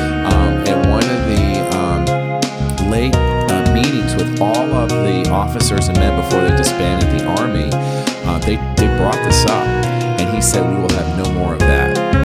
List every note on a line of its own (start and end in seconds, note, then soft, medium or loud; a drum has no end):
0.00 0.22 D2 medium
0.00 0.31 D#3 medium
0.00 0.38 A#3 medium
0.00 0.32 D#4 medium
0.00 0.38 D#4 medium
0.00 0.68 D#4 medium
0.00 0.38 F#4 medium
0.00 0.33 A#4 medium
0.00 0.33 D#5 medium
0.00 0.33 F#5 medium
0.30 0.57 C#2 loud
0.30 1.32 C#3 medium
0.30 3.13 F3 medium
0.30 0.55 C#4 medium
0.30 0.55 G#4 medium
0.30 0.56 C5 medium
0.30 0.56 F5 medium
0.30 kick medium
0.30 closed hi-hat medium
0.65 1.36 C4 medium
0.65 1.01 C#4 medium
0.65 1.65 F4 medium
0.65 1.66 G#4 medium
0.65 1.66 C5 medium
0.65 1.66 F5 medium
0.65 closed hi-hat medium
0.84 0.97 C#3 medium
0.84 kick medium
1.01 1.71 G#3 medium
1.01 1.34 C4 medium
1.01 snare loud
1.01 closed hi-hat medium
1.19 1.32 C#2 medium
1.37 1.63 C#3 medium
1.37 3.20 C4 medium
1.37 2.39 F4 medium
1.37 kick medium
1.37 closed hi-hat medium
1.54 closed hi-hat soft
1.72 2.42 G#3 medium
1.72 closed hi-hat medium
1.90 2.03 C#2 medium
2.07 2.82 C#3 medium
2.07 2.34 C#3 medium
2.07 2.82 G#4 medium
2.07 2.76 G#4 medium
2.07 2.82 C5 medium
2.07 2.82 F5 medium
2.07 closed hi-hat medium
2.42 3.20 G#3 medium
2.42 snare loud
2.42 closed hi-hat medium
2.60 2.73 C#2 medium
2.78 2.91 C#2 medium
2.78 3.20 G#4 medium
2.78 closed hi-hat medium
2.96 3.09 C2 medium
3.12 3.40 B1 medium
3.12 4.15 B2 medium
3.12 5.95 D#3 medium
3.12 3.37 B3 medium
3.12 3.38 F#4 medium
3.12 3.38 A#4 medium
3.12 3.46 A#4 medium
3.12 3.38 D#5 medium
3.12 kick medium
3.12 closed hi-hat medium
3.48 4.48 A#3 medium
3.48 3.66 C#4 medium
3.48 4.48 F#4 medium
3.48 3.82 F#4 medium
3.48 4.48 A#4 medium
3.48 4.48 D#5 medium
3.48 closed hi-hat medium
3.66 3.79 B2 medium
3.66 4.17 D#4 soft
3.66 kick medium
3.66 closed hi-hat medium
3.84 4.53 A#3 medium
3.84 4.16 D#4 medium
3.84 snare loud
3.84 closed hi-hat medium
4.01 4.15 B1 medium
4.19 4.45 B2 medium
4.19 6.02 D#4 medium
4.19 5.56 D#4 medium
4.19 closed hi-hat medium
4.37 closed hi-hat soft
4.54 5.24 A#3 medium
4.54 closed hi-hat medium
4.72 4.85 B1 medium
4.89 5.64 B2 medium
4.89 5.16 B2 medium
4.89 5.59 F#4 medium
4.89 5.64 F#4 medium
4.89 5.64 A#4 medium
4.89 5.65 D#5 medium
4.89 closed hi-hat medium
5.25 5.51 D#2 medium
5.25 6.03 A#3 medium
5.25 closed hi-hat medium
5.25 high tom soft
5.60 5.87 D2 medium
5.60 6.03 F#4 medium
5.60 closed hi-hat medium
5.60 mid tom medium
5.78 floor tom medium
5.95 6.22 C#2 loud
5.95 6.97 C#3 medium
5.95 8.77 F3 medium
5.95 6.20 C4 medium
5.95 6.20 F4 medium
5.95 6.32 F4 medium
5.95 6.20 G#4 medium
5.95 6.21 C#5 medium
5.95 kick loud
5.95 closed hi-hat medium
6.30 7.30 C3 medium
6.30 7.01 C4 medium
6.30 7.30 F4 medium
6.30 6.50 F#4 medium
6.30 7.30 G#4 medium
6.30 7.31 C5 medium
6.30 closed hi-hat medium
6.48 6.62 C#3 medium
6.48 6.66 G#4 medium
6.48 kick medium
6.66 7.36 G#3 medium
6.66 7.03 F4 medium
6.66 snare loud
6.66 closed hi-hat medium
6.84 6.97 C#2 medium
7.01 7.28 C#3 medium
7.01 8.85 C4 soft
7.01 7.72 D#4 medium
7.01 kick medium
7.01 closed hi-hat medium
7.19 closed hi-hat soft
7.37 8.06 G#3 medium
7.37 closed hi-hat medium
7.54 7.68 C#2 medium
7.72 7.98 C#3 medium
7.72 8.47 F4 medium
7.72 8.41 G#4 medium
7.72 8.47 G#4 medium
7.72 8.47 C5 medium
7.72 8.47 F5 medium
7.72 closed hi-hat medium
8.07 8.85 G#3 medium
8.07 snare loud
8.07 closed hi-hat medium
8.25 8.38 C#2 medium
8.42 8.56 C#2 medium
8.42 8.85 G#4 medium
8.42 closed hi-hat medium
8.60 8.73 C2 medium
8.77 9.04 B1 loud
8.77 9.80 B2 medium
8.77 11.60 D#3 medium
8.77 9.03 A#3 medium
8.77 9.03 D#4 medium
8.77 9.03 F#4 medium
8.77 9.14 F#4 medium
8.77 9.03 B4 medium
8.77 kick medium
8.77 closed hi-hat medium
9.12 10.12 A#2 medium
9.12 10.12 D#4 medium
9.12 9.83 D#4 medium
9.12 10.13 F#4 medium
9.12 9.29 G#4 medium
9.12 10.13 B5 medium
9.12 closed hi-hat medium
9.30 9.44 B2 medium
9.30 9.49 A#4 loud
9.30 kick medium
9.48 10.18 A#3 medium
9.48 9.85 F#4 medium
9.48 snare loud
9.48 closed hi-hat medium
9.66 9.79 B1 medium
9.83 10.10 B2 medium
9.83 10.01 C#4 medium
9.83 10.54 F4 medium
9.83 closed hi-hat medium
10.01 11.67 D#4 soft
10.01 closed hi-hat soft
10.19 10.89 A#3 medium
10.19 closed hi-hat medium
10.37 10.50 B1 medium
10.53 10.81 B2 medium
10.53 11.28 D#4 medium
10.53 11.29 F#4 medium
10.53 11.24 F#4 medium
10.53 11.28 A#4 medium
10.53 11.29 D#5 medium
10.53 closed hi-hat medium
10.89 11.16 D#2 medium
10.89 11.67 A#3 medium
10.89 snare medium
10.89 closed hi-hat medium
11.25 11.51 D2 medium
11.25 11.67 F#4 medium
11.25 closed hi-hat medium
11.59 11.87 C#2 loud
11.59 12.23 C#3 medium
11.59 12.23 F3 medium
11.59 11.85 G#3 medium
11.59 11.85 C#4 medium
11.59 11.85 F4 medium
11.59 11.98 G#4 loud
11.59 11.85 C5 medium
11.59 kick medium
11.59 closed hi-hat medium
11.95 12.23 G#3 medium
11.95 12.23 C4 medium
11.95 12.23 F4 medium
11.95 12.13 F4 medium
11.95 12.23 C5 medium
11.95 closed hi-hat medium
12.13 12.23 C#3 medium
12.13 12.23 C#4 medium
12.13 kick medium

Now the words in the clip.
um, and one of the um, late uh, meetings with all of the officers and men before they disbanded the army, uh, they they brought this up, and he said, "We will have no more of that."